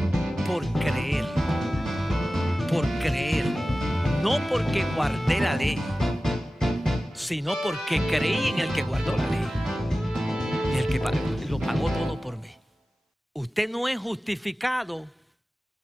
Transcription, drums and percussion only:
0.01 low conga, shekere
0.14 kick, snare, closed hi-hat, low conga, claves, shekere
0.26 shekere
0.38 snare, closed hi-hat, high conga, shekere
0.51 closed hi-hat, claves, shekere
0.63 closed hi-hat, high conga, shekere
0.75 snare, closed hi-hat, high conga, shekere
0.87 closed hi-hat, high conga, claves, shekere
1.00 shekere
1.12 kick, closed hi-hat, shekere
1.24 snare, closed hi-hat, shekere
1.37 kick, snare, closed hi-hat, claves, shekere
1.49 snare, closed hi-hat, high conga, shekere
1.61 closed hi-hat, high conga, shekere
1.73 kick, closed hi-hat, shekere
1.85 open hi-hat, low conga, claves, shekere
1.98 closed hi-hat, shekere
2.09 kick, snare, closed hi-hat, low conga, claves, shekere
2.22 snare, closed hi-hat, shekere
2.34 snare, closed hi-hat, high conga, shekere
2.46 snare, low conga, claves, shekere
2.59 snare, closed hi-hat, shekere
2.71 snare, closed hi-hat, shekere
2.83 kick, open hi-hat, high conga, claves, shekere
2.95 snare, closed hi-hat, shekere
3.07 kick, closed hi-hat, shekere
3.20 closed hi-hat, shekere
3.32 kick, snare, closed hi-hat, claves, shekere
3.44 snare, closed hi-hat, high conga, shekere
3.56 closed hi-hat, high conga, shekere
3.69 kick, high conga, shekere
3.80 closed hi-hat, low conga, claves, shekere
3.93 shekere
4.05 kick, closed hi-hat, low conga, claves, shekere
4.18 shekere
4.29 snare, closed hi-hat, high conga, shekere
4.42 closed hi-hat, claves, shekere
4.54 snare, closed hi-hat, shekere
4.66 snare, closed hi-hat, shekere
4.78 closed hi-hat, high conga, claves, shekere
4.90 snare, shekere
5.02 kick, closed hi-hat, shekere
5.15 snare, closed hi-hat, shekere
5.27 kick, snare, closed hi-hat, claves, shekere
5.40 snare, closed hi-hat, high conga, shekere
5.51 closed hi-hat, high conga, shekere
5.64 kick, closed hi-hat, high conga, shekere
5.76 open hi-hat, low conga, claves, shekere
5.88 closed hi-hat, shekere
6.00 kick, snare, high conga, claves, shekere
6.24 kick, snare, high conga, claves, shekere
6.61 kick, snare, high conga, claves, shekere
6.85 kick, snare, high conga, claves, shekere
7.95 kick, closed hi-hat, low conga, claves, shekere
8.08 shekere
8.20 snare, closed hi-hat, high conga, shekere
8.32 low conga, claves, shekere
8.44 closed hi-hat, high conga, shekere
8.57 snare, shekere
8.69 closed hi-hat, high conga, claves, shekere
8.81 shekere
8.94 kick, closed hi-hat, shekere
9.06 snare, shekere
9.18 kick, snare, closed hi-hat, claves, shekere
9.30 snare, high conga, shekere
9.42 snare, closed hi-hat, high conga, shekere
9.54 kick, high conga, shekere
9.66 open hi-hat, low conga, claves, shekere
9.79 shekere
9.91 kick, closed hi-hat, low conga, claves, shekere
10.03 snare, shekere
10.15 snare, closed hi-hat, high conga, shekere
10.27 snare, closed hi-hat, claves, shekere
10.40 closed hi-hat, high conga, shekere
10.51 snare, high conga, shekere
10.64 kick, open hi-hat, high conga, claves, shekere
10.77 closed hi-hat, shekere
10.88 kick, closed hi-hat, shekere
11.01 shekere
11.13 kick, snare, closed hi-hat, claves, shekere
11.25 snare, high conga, shekere
11.37 closed hi-hat, high conga, shekere
11.50 kick, shekere
11.62 snare, low conga, claves, shekere
11.74 snare, high conga, shekere
11.86 kick, crash, low conga, claves, shekere

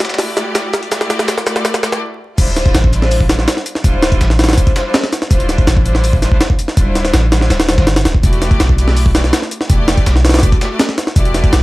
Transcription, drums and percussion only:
0.00 snare, closed hi-hat, shaker
0.05 snare, shaker
0.10 snare, shaker
0.14 snare, shaker
0.18 snare, open hi-hat, shaker
0.37 snare, closed hi-hat, shaker
0.55 snare, closed hi-hat, shaker
0.73 snare, closed hi-hat, shaker
0.83 closed hi-hat
0.91 snare, closed hi-hat, shaker
1.01 snare
1.10 snare, closed hi-hat, shaker
1.19 snare
1.28 snare, closed hi-hat, shaker
1.38 snare
1.46 snare, closed hi-hat, shaker
1.56 snare
1.65 snare, closed hi-hat, shaker
1.74 snare, shaker
1.83 snare, closed hi-hat, shaker
1.92 snare, shaker
2.38 kick, closed hi-hat, crash, shaker
2.48 closed hi-hat
2.56 snare, closed hi-hat, shaker
2.66 kick, closed hi-hat
2.75 snare, closed hi-hat, shaker
2.84 kick
2.93 closed hi-hat, shaker
3.02 snare
3.11 open hi-hat, shaker
3.21 kick
3.29 snare, closed hi-hat, shaker
3.39 snare
3.48 snare, closed hi-hat, shaker
3.57 snare
3.66 closed hi-hat, shaker
3.75 snare
3.84 kick, closed hi-hat, shaker
4.03 snare, closed hi-hat, shaker
4.12 kick, closed hi-hat
4.21 snare, closed hi-hat, shaker
4.30 snare
4.39 snare, closed hi-hat, shaker
4.44 snare, closed hi-hat
4.49 snare, closed hi-hat
4.53 snare, closed hi-hat
4.58 kick, closed hi-hat, shaker
4.67 kick, closed hi-hat
4.76 snare, closed hi-hat, shaker
4.94 snare, closed hi-hat, shaker
5.03 snare, closed hi-hat
5.12 snare, closed hi-hat, shaker
5.22 snare
5.31 kick, closed hi-hat, shaker
5.40 closed hi-hat
5.49 snare, closed hi-hat, shaker
5.58 kick, closed hi-hat
5.67 snare, closed hi-hat, shaker
5.77 kick
5.86 closed hi-hat, shaker
5.95 snare
6.04 open hi-hat, shaker
6.13 kick
6.22 snare, closed hi-hat, shaker
6.32 kick
6.41 snare, closed hi-hat, shaker
6.50 kick
6.59 closed hi-hat, shaker
6.68 snare
6.77 kick, closed hi-hat, shaker
6.95 snare, closed hi-hat, shaker
7.05 snare, closed hi-hat
7.14 snare, closed hi-hat, shaker
7.32 snare, closed hi-hat, shaker
7.41 snare
7.50 snare, closed hi-hat, shaker
7.60 snare, closed hi-hat
7.69 snare, closed hi-hat, shaker
7.78 kick, snare, shaker
7.87 snare, closed hi-hat
7.96 snare, closed hi-hat, shaker
8.05 snare, closed hi-hat, shaker
8.14 kick
8.23 kick, closed hi-hat, shaker
8.33 closed hi-hat
8.42 snare, closed hi-hat, shaker
8.51 kick, closed hi-hat
8.60 snare, closed hi-hat, shaker
8.69 kick
8.78 closed hi-hat, shaker
8.88 snare
8.97 open hi-hat, shaker
9.06 kick
9.15 snare, closed hi-hat, shaker
9.24 snare
9.33 snare, closed hi-hat, shaker
9.42 snare
9.51 closed hi-hat, shaker
9.61 snare
9.70 kick, closed hi-hat, shaker
9.88 snare, closed hi-hat, shaker
9.97 kick, closed hi-hat
10.06 snare, closed hi-hat, shaker
10.16 snare
10.25 snare, closed hi-hat, shaker
10.29 snare, closed hi-hat
10.34 snare, closed hi-hat
10.39 snare, closed hi-hat
10.43 kick, closed hi-hat, shaker
10.52 kick, closed hi-hat
10.61 snare, closed hi-hat, shaker
10.80 snare, closed hi-hat, shaker
10.89 snare, closed hi-hat
10.98 snare, closed hi-hat, shaker
11.07 snare
11.16 kick, closed hi-hat, shaker
11.25 closed hi-hat
11.34 snare, closed hi-hat, shaker
11.44 kick, closed hi-hat
11.53 snare, closed hi-hat, shaker

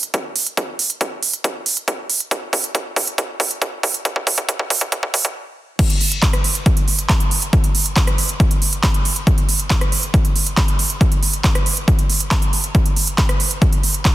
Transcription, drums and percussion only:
0.03 closed hi-hat
0.14 kick, closed hi-hat
0.36 open hi-hat
0.47 closed hi-hat
0.57 kick, closed hi-hat
0.79 open hi-hat
0.90 closed hi-hat
1.01 kick, closed hi-hat
1.23 open hi-hat
1.33 closed hi-hat
1.44 kick, closed hi-hat
1.66 open hi-hat
1.77 closed hi-hat
1.88 kick, closed hi-hat
2.10 open hi-hat
2.20 closed hi-hat
2.31 kick, closed hi-hat
2.53 kick, open hi-hat
2.64 closed hi-hat
2.75 kick, closed hi-hat
2.96 kick, open hi-hat
3.07 closed hi-hat
3.18 kick, closed hi-hat
3.40 kick, open hi-hat
3.51 closed hi-hat
3.62 kick, closed hi-hat
3.83 kick, open hi-hat
3.94 closed hi-hat
4.05 kick, closed hi-hat
4.16 kick
4.27 kick, open hi-hat
4.38 kick, closed hi-hat
4.49 kick, closed hi-hat
4.59 kick
4.70 kick, open hi-hat
4.81 kick, closed hi-hat
4.92 kick, closed hi-hat
5.03 kick
5.14 kick, open hi-hat
5.25 kick, closed hi-hat
5.79 kick, closed hi-hat, crash
5.90 closed hi-hat
6.01 open hi-hat
6.12 closed hi-hat
6.23 kick, clap, closed hi-hat
6.33 cross-stick, closed hi-hat
6.44 open hi-hat
6.55 closed hi-hat
6.66 kick, closed hi-hat
6.77 closed hi-hat
6.88 open hi-hat
6.99 closed hi-hat
7.09 kick, clap, closed hi-hat
7.20 closed hi-hat
7.31 open hi-hat
7.42 closed hi-hat
7.53 kick, closed hi-hat
7.64 closed hi-hat
7.75 open hi-hat
7.86 closed hi-hat
7.96 kick, clap, closed hi-hat
8.07 cross-stick, closed hi-hat
8.18 open hi-hat
8.29 closed hi-hat
8.40 kick, closed hi-hat
8.51 closed hi-hat
8.62 open hi-hat
8.73 closed hi-hat
8.83 kick, clap, closed hi-hat
8.94 closed hi-hat
9.05 open hi-hat
9.16 closed hi-hat
9.27 kick, closed hi-hat
9.38 closed hi-hat
9.49 open hi-hat
9.60 closed hi-hat
9.70 kick, clap, closed hi-hat
9.81 cross-stick, closed hi-hat
9.92 open hi-hat
10.03 closed hi-hat
10.14 kick, closed hi-hat
10.25 closed hi-hat
10.36 open hi-hat
10.47 closed hi-hat
10.57 kick, clap, closed hi-hat
10.68 closed hi-hat
10.79 open hi-hat
10.90 closed hi-hat
11.01 kick, closed hi-hat
11.12 closed hi-hat
11.23 open hi-hat
11.33 closed hi-hat
11.44 kick, clap, closed hi-hat
11.55 cross-stick, closed hi-hat
11.66 open hi-hat
11.77 closed hi-hat
11.88 kick, closed hi-hat
11.99 closed hi-hat
12.10 open hi-hat
12.20 closed hi-hat
12.31 kick, clap, closed hi-hat
12.42 closed hi-hat
12.53 open hi-hat
12.64 closed hi-hat
12.75 kick, closed hi-hat
12.86 closed hi-hat
12.96 open hi-hat
13.07 closed hi-hat
13.18 kick, clap, closed hi-hat
13.29 cross-stick, closed hi-hat
13.40 open hi-hat
13.51 closed hi-hat
13.62 kick, closed hi-hat
13.73 closed hi-hat
13.83 open hi-hat
13.94 closed hi-hat
14.05 kick, clap, closed hi-hat

